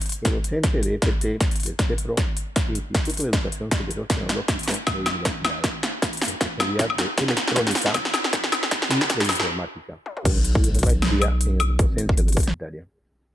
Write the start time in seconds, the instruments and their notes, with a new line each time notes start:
0.02 closed hi-hat
0.06 closed hi-hat
0.09 closed hi-hat
0.12 closed hi-hat
0.25 kick, snare, closed hi-hat
0.44 closed hi-hat
0.63 kick, snare, closed hi-hat
0.83 closed hi-hat
1.02 kick, snare, closed hi-hat
1.21 closed hi-hat
1.41 kick, snare, closed hi-hat
1.51 closed hi-hat
1.56 closed hi-hat
1.60 closed hi-hat
1.63 closed hi-hat
1.66 closed hi-hat
1.79 kick, snare, closed hi-hat
1.98 closed hi-hat
2.17 kick, snare, closed hi-hat
2.37 closed hi-hat
2.56 kick, snare, closed hi-hat
2.75 closed hi-hat
2.95 kick, snare, closed hi-hat
3.05 closed hi-hat
3.10 closed hi-hat
3.14 closed hi-hat
3.17 closed hi-hat
3.20 closed hi-hat
3.33 kick, snare, closed hi-hat
3.52 closed hi-hat
3.71 kick, snare, closed hi-hat
3.91 closed hi-hat
4.10 kick, snare, closed hi-hat
4.29 snare, closed hi-hat
4.48 kick, snare, closed hi-hat
4.59 closed hi-hat
4.63 closed hi-hat
4.68 snare, closed hi-hat, open hi-hat
4.74 closed hi-hat
4.87 kick, snare, closed hi-hat, high woodblock
5.06 snare, closed hi-hat, high woodblock
5.25 kick, snare, closed hi-hat
5.45 snare, closed hi-hat, high woodblock
5.64 kick, snare, closed hi-hat
5.83 snare, closed hi-hat
6.02 kick, snare, closed hi-hat
6.13 closed hi-hat
6.17 closed hi-hat
6.22 snare, closed hi-hat, open hi-hat
6.28 closed hi-hat
6.41 kick, snare, closed hi-hat
6.60 snare, closed hi-hat, high woodblock
6.79 kick, snare, closed hi-hat
6.90 high woodblock
6.98 snare, closed hi-hat
7.18 kick, snare, closed hi-hat
7.28 snare
7.37 snare, closed hi-hat
7.48 snare
7.56 kick, snare, closed hi-hat
7.67 snare, closed hi-hat
7.71 closed hi-hat
7.75 snare, closed hi-hat, open hi-hat
7.81 closed hi-hat
7.86 snare
7.94 kick, snare, closed hi-hat, high woodblock
8.05 snare
8.14 snare, closed hi-hat, high woodblock
8.24 snare
8.33 kick, snare, closed hi-hat
8.44 snare
8.52 snare, closed hi-hat, high woodblock
8.63 snare
8.71 kick, snare, closed hi-hat
8.82 snare
8.90 snare, closed hi-hat
9.01 snare
9.10 kick, snare, closed hi-hat
9.20 snare, closed hi-hat
9.25 closed hi-hat
9.29 snare, closed hi-hat, open hi-hat, high woodblock
9.35 closed hi-hat
9.40 snare
10.06 high tom
10.17 mid tom
10.25 808-style bass B1, kick, closed hi-hat, crash
10.44 closed hi-hat
10.55 kick
10.64 closed hi-hat
10.75 closed hi-hat
10.79 closed hi-hat
10.83 kick, closed hi-hat, open hi-hat
10.89 closed hi-hat
11.02 snare, closed hi-hat, high woodblock
11.22 closed hi-hat, high woodblock
11.41 closed hi-hat
11.60 closed hi-hat, high woodblock
11.79 808-style bass G#1, kick, closed hi-hat
11.98 closed hi-hat
12.09 kick
12.17 closed hi-hat
12.28 closed hi-hat
12.32 closed hi-hat
12.37 kick, closed hi-hat, open hi-hat
12.43 closed hi-hat
12.47 snare